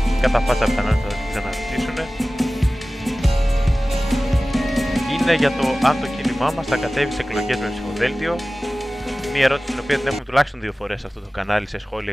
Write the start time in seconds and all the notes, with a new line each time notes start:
Already playing: D1 A3 C4 E4 F4 A4 G5
0.05 snare, shaker
0.24 snare, ride
0.46 C4 D4 F4, shaker
0.52 A4
0.66 F5, snare, ride, shaker
0.91 kick, shaker
1.10 F5, ride
1.33 shaker
1.53 ride, shaker
1.78 snare, shaker
1.97 ride
2.20 snare, shaker
2.39 snare, ride, shaker
2.62 kick, shaker
2.81 ride
3.06 snare, shaker
3.23 D#1 G3 C#4 F4 G4 A#4 C#5, kick, ride, shaker
3.49 shaker
3.67 kick, ride
3.90 G3 C#4 F4, shaker
3.96 A#4
4.11 snare, ride, shaker
4.33 kick, shaker
4.53 D#5, snare, ride
4.76 snare, ride, shaker
4.96 G#5, snare, ride, shaker
5.19 snare, ride, shaker
5.34 G#5
5.39 A5, snare, ride
5.43 G5
5.62 snare, ride, shaker
5.82 snare, ride, shaker
6.05 ride, shaker
6.24 snare, ride
6.49 shaker
6.66 G#2 G#3 B3 D#4 F#4 G#4 A#4 B4, ride
6.92 snare
7.11 snare, ride
7.33 G#2 B3 D#4 G#4
7.37 F#4 A#4
7.53 ride
7.95 G#4 D#5, ride
8.39 G#5, ride
8.62 G#4, snare
8.81 G#5, ride
8.87 F#5
9.06 snare
9.24 G#4, ride
9.68 snare, ride
9.91 G#4, snare, ride
10.10 G#2 B3 D#4 F#4 A#4 F5, ride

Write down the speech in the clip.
κατά πάσα πιθανότητα θα την ξαναρωτήσουν. Είναι για το αν το κίνημά μας θα κατέβει σε εκλογές με ψηφοδέλτιο, Μία ερώτηση την οποία την έχουμε τουλάχιστον δύο φορές σε αυτό το κανάλι σε σχόλια